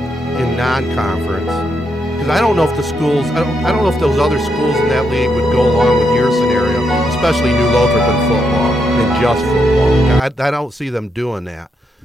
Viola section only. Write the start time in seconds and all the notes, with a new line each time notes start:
Already playing: C#4 G#4
0.72 B3
1.10 A3
1.47 G#3
1.84 B3 B4
2.21 C#4
2.58 B3
2.93 B3 B4
4.02 G#3
5.08 F#3 G#4
5.43 G#3
5.81 A3
6.18 B3 F#4
7.26 B3 B4
8.37 B4
9.47 A3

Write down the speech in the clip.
in non-conference because I don't know if the schools I don't I don't know if those other schools in that league would go along with your scenario, especially New Lothrop in football and just football. I, I don't see them doing that.